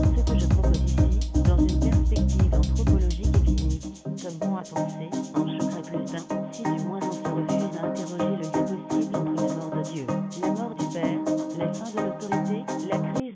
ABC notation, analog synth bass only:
X:1
M:4/4
L:1/16
Q:"Swing 16ths" 1/4=127
K:Cm
V:1 name="Analog synth bass" clef=bass
z2 C,,2 z C,,3 B,,, z2 C,,2 z C,,2 | z2 C,,2 z C,,3 B,,, z2 C,,2 z C,, z | z16 | z16 |
z16 | z16 | z16 |]